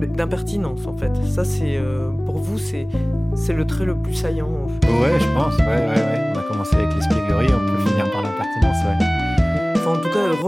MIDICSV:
0, 0, Header, 1, 5, 480
1, 0, Start_track
1, 0, Tempo, 379027
1, 1317, Time_signature, 5, 2, 24, 8
1, 13196, End_track
2, 0, Start_track
2, 0, Title_t, "Soprano saxophone"
2, 0, Program_c, 0, 64
2, 6113, Note_on_c, 0, 71, 71
2, 6454, Note_off_c, 0, 71, 0
2, 6479, Note_on_c, 0, 72, 94
2, 6827, Note_on_c, 0, 74, 85
2, 6846, Note_off_c, 0, 72, 0
2, 7072, Note_off_c, 0, 74, 0
2, 7079, Note_on_c, 0, 76, 89
2, 7441, Note_on_c, 0, 78, 81
2, 7460, Note_off_c, 0, 76, 0
2, 7550, Note_on_c, 0, 76, 91
2, 7569, Note_off_c, 0, 78, 0
2, 8037, Note_off_c, 0, 76, 0
2, 8044, Note_on_c, 0, 74, 77
2, 8490, Note_off_c, 0, 74, 0
2, 8530, Note_on_c, 0, 75, 91
2, 8877, Note_on_c, 0, 79, 91
2, 8896, Note_off_c, 0, 75, 0
2, 9004, Note_on_c, 0, 75, 92
2, 9023, Note_off_c, 0, 79, 0
2, 9474, Note_on_c, 0, 74, 105
2, 9493, Note_off_c, 0, 75, 0
2, 9944, Note_off_c, 0, 74, 0
2, 9951, Note_on_c, 0, 72, 101
2, 10297, Note_on_c, 0, 71, 87
2, 10316, Note_off_c, 0, 72, 0
2, 10432, Note_on_c, 0, 69, 94
2, 10451, Note_off_c, 0, 71, 0
2, 10668, Note_on_c, 0, 81, 114
2, 10687, Note_off_c, 0, 69, 0
2, 10913, Note_off_c, 0, 81, 0
2, 10926, Note_on_c, 0, 79, 94
2, 11368, Note_off_c, 0, 79, 0
2, 11405, Note_on_c, 0, 78, 104
2, 11879, Note_on_c, 0, 76, 104
2, 11898, Note_off_c, 0, 78, 0
2, 12357, Note_on_c, 0, 74, 102
2, 12376, Note_off_c, 0, 76, 0
2, 12715, Note_off_c, 0, 74, 0
2, 12720, Note_on_c, 0, 72, 97
2, 13073, Note_on_c, 0, 71, 85
2, 13092, Note_off_c, 0, 72, 0
2, 13196, Note_off_c, 0, 71, 0
2, 13196, End_track
3, 0, Start_track
3, 0, Title_t, "Grand piano"
3, 0, Program_c, 1, 0
3, 118, Note_on_c, 1, 64, 52
3, 324, Note_off_c, 1, 64, 0
3, 355, Note_on_c, 1, 66, 61
3, 563, Note_off_c, 1, 66, 0
3, 604, Note_on_c, 1, 64, 49
3, 808, Note_off_c, 1, 64, 0
3, 838, Note_on_c, 1, 66, 55
3, 1045, Note_off_c, 1, 66, 0
3, 1071, Note_on_c, 1, 64, 53
3, 1281, Note_off_c, 1, 64, 0
3, 1312, Note_on_c, 1, 59, 74
3, 1522, Note_off_c, 1, 59, 0
3, 1549, Note_on_c, 1, 62, 61
3, 1761, Note_off_c, 1, 62, 0
3, 1794, Note_on_c, 1, 66, 62
3, 2004, Note_off_c, 1, 66, 0
3, 2033, Note_on_c, 1, 64, 58
3, 2244, Note_off_c, 1, 64, 0
3, 2279, Note_on_c, 1, 62, 64
3, 2487, Note_off_c, 1, 62, 0
3, 2524, Note_on_c, 1, 64, 56
3, 2731, Note_off_c, 1, 64, 0
3, 2770, Note_on_c, 1, 66, 66
3, 2974, Note_off_c, 1, 66, 0
3, 3011, Note_on_c, 1, 64, 58
3, 3215, Note_off_c, 1, 64, 0
3, 3250, Note_on_c, 1, 66, 57
3, 3455, Note_off_c, 1, 66, 0
3, 3487, Note_on_c, 1, 64, 51
3, 3693, Note_off_c, 1, 64, 0
3, 3726, Note_on_c, 1, 60, 77
3, 3933, Note_off_c, 1, 60, 0
3, 3965, Note_on_c, 1, 64, 61
3, 4173, Note_off_c, 1, 64, 0
3, 4205, Note_on_c, 1, 67, 66
3, 4413, Note_off_c, 1, 67, 0
3, 4437, Note_on_c, 1, 64, 63
3, 4648, Note_off_c, 1, 64, 0
3, 4688, Note_on_c, 1, 62, 62
3, 4895, Note_off_c, 1, 62, 0
3, 4911, Note_on_c, 1, 64, 57
3, 5125, Note_off_c, 1, 64, 0
3, 5155, Note_on_c, 1, 66, 63
3, 5368, Note_off_c, 1, 66, 0
3, 5402, Note_on_c, 1, 64, 58
3, 5612, Note_off_c, 1, 64, 0
3, 5638, Note_on_c, 1, 66, 55
3, 5850, Note_off_c, 1, 66, 0
3, 5885, Note_on_c, 1, 64, 55
3, 6093, Note_off_c, 1, 64, 0
3, 6112, Note_on_c, 1, 64, 95
3, 6326, Note_off_c, 1, 64, 0
3, 6359, Note_on_c, 1, 62, 78
3, 6570, Note_off_c, 1, 62, 0
3, 6596, Note_on_c, 1, 64, 78
3, 6808, Note_off_c, 1, 64, 0
3, 6844, Note_on_c, 1, 62, 73
3, 7053, Note_off_c, 1, 62, 0
3, 7094, Note_on_c, 1, 62, 74
3, 7298, Note_off_c, 1, 62, 0
3, 7324, Note_on_c, 1, 64, 77
3, 7532, Note_off_c, 1, 64, 0
3, 7574, Note_on_c, 1, 60, 85
3, 7778, Note_off_c, 1, 60, 0
3, 7810, Note_on_c, 1, 64, 74
3, 8015, Note_off_c, 1, 64, 0
3, 8043, Note_on_c, 1, 60, 81
3, 8251, Note_off_c, 1, 60, 0
3, 8279, Note_on_c, 1, 62, 70
3, 8489, Note_off_c, 1, 62, 0
3, 8516, Note_on_c, 1, 63, 98
3, 8727, Note_off_c, 1, 63, 0
3, 8757, Note_on_c, 1, 62, 74
3, 8967, Note_off_c, 1, 62, 0
3, 8992, Note_on_c, 1, 63, 79
3, 9204, Note_off_c, 1, 63, 0
3, 9223, Note_on_c, 1, 62, 81
3, 9439, Note_off_c, 1, 62, 0
3, 9462, Note_on_c, 1, 62, 87
3, 9678, Note_off_c, 1, 62, 0
3, 9712, Note_on_c, 1, 63, 71
3, 9923, Note_off_c, 1, 63, 0
3, 9950, Note_on_c, 1, 60, 83
3, 10162, Note_off_c, 1, 60, 0
3, 10187, Note_on_c, 1, 63, 72
3, 10400, Note_off_c, 1, 63, 0
3, 10431, Note_on_c, 1, 60, 70
3, 10642, Note_off_c, 1, 60, 0
3, 10673, Note_on_c, 1, 62, 66
3, 10883, Note_off_c, 1, 62, 0
3, 10925, Note_on_c, 1, 64, 107
3, 11129, Note_off_c, 1, 64, 0
3, 11163, Note_on_c, 1, 62, 79
3, 11368, Note_off_c, 1, 62, 0
3, 11400, Note_on_c, 1, 64, 83
3, 11606, Note_off_c, 1, 64, 0
3, 11642, Note_on_c, 1, 62, 74
3, 11847, Note_off_c, 1, 62, 0
3, 11886, Note_on_c, 1, 62, 78
3, 12089, Note_off_c, 1, 62, 0
3, 12130, Note_on_c, 1, 64, 76
3, 12330, Note_off_c, 1, 64, 0
3, 12367, Note_on_c, 1, 59, 84
3, 12569, Note_off_c, 1, 59, 0
3, 12606, Note_on_c, 1, 62, 73
3, 12808, Note_off_c, 1, 62, 0
3, 12844, Note_on_c, 1, 59, 83
3, 13046, Note_off_c, 1, 59, 0
3, 13080, Note_on_c, 1, 62, 62
3, 13196, Note_off_c, 1, 62, 0
3, 13196, End_track
4, 0, Start_track
4, 0, Title_t, "Fingered electric bass"
4, 0, Program_c, 2, 33
4, 0, Note_on_c, 2, 33, 57
4, 1263, Note_off_c, 2, 33, 0
4, 1299, Note_on_c, 2, 31, 64
4, 3666, Note_off_c, 2, 31, 0
4, 3715, Note_on_c, 2, 33, 69
4, 6074, Note_off_c, 2, 33, 0
4, 6110, Note_on_c, 2, 38, 110
4, 6835, Note_off_c, 2, 38, 0
4, 6835, Note_on_c, 2, 33, 85
4, 7025, Note_off_c, 2, 33, 0
4, 7068, Note_on_c, 2, 38, 82
4, 7309, Note_on_c, 2, 50, 82
4, 7328, Note_off_c, 2, 38, 0
4, 8057, Note_off_c, 2, 50, 0
4, 8513, Note_on_c, 2, 39, 98
4, 9073, Note_off_c, 2, 39, 0
4, 9239, Note_on_c, 2, 39, 84
4, 9426, Note_off_c, 2, 39, 0
4, 9468, Note_on_c, 2, 43, 95
4, 10215, Note_off_c, 2, 43, 0
4, 10912, Note_on_c, 2, 40, 100
4, 11632, Note_off_c, 2, 40, 0
4, 11632, Note_on_c, 2, 35, 90
4, 11819, Note_off_c, 2, 35, 0
4, 11876, Note_on_c, 2, 40, 88
4, 12089, Note_on_c, 2, 52, 79
4, 12108, Note_off_c, 2, 40, 0
4, 12839, Note_off_c, 2, 52, 0
4, 13196, End_track
5, 0, Start_track
5, 0, Title_t, "Drums"
5, 6106, Note_on_c, 9, 49, 109
5, 6115, Note_on_c, 9, 36, 103
5, 6232, Note_off_c, 9, 49, 0
5, 6241, Note_off_c, 9, 36, 0
5, 6354, Note_on_c, 9, 38, 37
5, 6354, Note_on_c, 9, 51, 67
5, 6481, Note_off_c, 9, 38, 0
5, 6481, Note_off_c, 9, 51, 0
5, 6595, Note_on_c, 9, 38, 104
5, 6595, Note_on_c, 9, 51, 69
5, 6722, Note_off_c, 9, 38, 0
5, 6722, Note_off_c, 9, 51, 0
5, 6833, Note_on_c, 9, 51, 59
5, 6960, Note_off_c, 9, 51, 0
5, 7069, Note_on_c, 9, 51, 83
5, 7074, Note_on_c, 9, 36, 108
5, 7196, Note_off_c, 9, 51, 0
5, 7201, Note_off_c, 9, 36, 0
5, 7312, Note_on_c, 9, 51, 64
5, 7438, Note_off_c, 9, 51, 0
5, 7549, Note_on_c, 9, 38, 111
5, 7549, Note_on_c, 9, 51, 86
5, 7676, Note_off_c, 9, 38, 0
5, 7676, Note_off_c, 9, 51, 0
5, 7793, Note_on_c, 9, 51, 62
5, 7920, Note_off_c, 9, 51, 0
5, 8035, Note_on_c, 9, 51, 82
5, 8161, Note_off_c, 9, 51, 0
5, 8270, Note_on_c, 9, 51, 62
5, 8397, Note_off_c, 9, 51, 0
5, 8514, Note_on_c, 9, 51, 81
5, 8515, Note_on_c, 9, 36, 109
5, 8641, Note_off_c, 9, 51, 0
5, 8642, Note_off_c, 9, 36, 0
5, 8751, Note_on_c, 9, 51, 73
5, 8878, Note_off_c, 9, 51, 0
5, 8995, Note_on_c, 9, 38, 104
5, 8995, Note_on_c, 9, 51, 86
5, 9122, Note_off_c, 9, 38, 0
5, 9122, Note_off_c, 9, 51, 0
5, 9236, Note_on_c, 9, 51, 58
5, 9363, Note_off_c, 9, 51, 0
5, 9474, Note_on_c, 9, 51, 86
5, 9478, Note_on_c, 9, 36, 108
5, 9601, Note_off_c, 9, 51, 0
5, 9605, Note_off_c, 9, 36, 0
5, 9718, Note_on_c, 9, 51, 61
5, 9845, Note_off_c, 9, 51, 0
5, 9956, Note_on_c, 9, 38, 95
5, 9956, Note_on_c, 9, 51, 77
5, 10083, Note_off_c, 9, 38, 0
5, 10083, Note_off_c, 9, 51, 0
5, 10196, Note_on_c, 9, 51, 57
5, 10323, Note_off_c, 9, 51, 0
5, 10445, Note_on_c, 9, 38, 31
5, 10445, Note_on_c, 9, 51, 72
5, 10572, Note_off_c, 9, 38, 0
5, 10572, Note_off_c, 9, 51, 0
5, 10681, Note_on_c, 9, 51, 60
5, 10808, Note_off_c, 9, 51, 0
5, 10916, Note_on_c, 9, 51, 85
5, 10918, Note_on_c, 9, 36, 108
5, 11043, Note_off_c, 9, 51, 0
5, 11045, Note_off_c, 9, 36, 0
5, 11162, Note_on_c, 9, 38, 39
5, 11162, Note_on_c, 9, 51, 66
5, 11289, Note_off_c, 9, 38, 0
5, 11289, Note_off_c, 9, 51, 0
5, 11398, Note_on_c, 9, 38, 93
5, 11398, Note_on_c, 9, 51, 72
5, 11525, Note_off_c, 9, 38, 0
5, 11525, Note_off_c, 9, 51, 0
5, 11641, Note_on_c, 9, 51, 62
5, 11768, Note_off_c, 9, 51, 0
5, 11878, Note_on_c, 9, 51, 87
5, 11879, Note_on_c, 9, 36, 109
5, 12005, Note_off_c, 9, 36, 0
5, 12005, Note_off_c, 9, 51, 0
5, 12113, Note_on_c, 9, 51, 61
5, 12240, Note_off_c, 9, 51, 0
5, 12348, Note_on_c, 9, 38, 108
5, 12348, Note_on_c, 9, 51, 82
5, 12475, Note_off_c, 9, 38, 0
5, 12475, Note_off_c, 9, 51, 0
5, 12595, Note_on_c, 9, 51, 70
5, 12722, Note_off_c, 9, 51, 0
5, 12831, Note_on_c, 9, 51, 82
5, 12958, Note_off_c, 9, 51, 0
5, 13074, Note_on_c, 9, 38, 33
5, 13074, Note_on_c, 9, 51, 60
5, 13196, Note_off_c, 9, 38, 0
5, 13196, Note_off_c, 9, 51, 0
5, 13196, End_track
0, 0, End_of_file